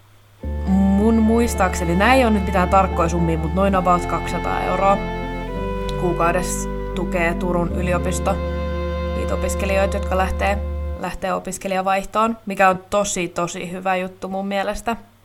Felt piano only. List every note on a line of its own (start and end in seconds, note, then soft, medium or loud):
0.43 2.05 D2 soft
0.43 1.23 C5 medium
0.72 1.17 A2 soft
0.99 1.44 D4 soft
1.27 1.71 A4 soft
1.27 1.53 D5 medium
1.55 1.99 F3 soft
1.55 2.06 E5 medium
1.81 2.26 D4 soft
2.08 3.70 D2 soft
2.08 2.89 F5 medium
2.36 2.80 A2 soft
2.63 3.07 D4 soft
2.91 3.35 A4 soft
2.91 3.18 G5 medium
3.18 3.63 F3 soft
3.18 3.71 A5 medium
3.45 3.74 D4 soft
3.73 5.50 F2 medium
3.73 4.00 G5 medium
4.01 4.48 C3 soft
4.01 4.88 F5 medium
4.30 4.78 C4 medium
4.60 5.10 A4 soft
4.89 5.41 A3 soft
4.89 5.52 E5 medium
5.22 5.55 C4 soft
5.55 7.68 G2 medium
5.55 6.91 D5 medium
5.89 6.44 D3 soft
6.22 6.80 B3 soft
6.57 7.17 B4 soft
6.94 7.56 G3 soft
7.32 7.71 B3 soft
7.71 10.94 D2 medium
7.71 10.94 D5 medium
7.79 11.01 D3 medium
7.85 11.08 F3 medium
7.92 11.15 C4 medium
7.99 11.22 A4 medium
8.07 11.29 C5 soft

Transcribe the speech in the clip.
mun muistaakseni, nämä ei ole nyt mitään tarkkoja summia, mutta noin about 200 euroa kuukaudessa tukee Turun yliopisto niitä opiskelijoita, jotka lähtee, lähtee opiskelijavaihtoon, mikä on tosi, tosi hyvä juttu mun mielestä.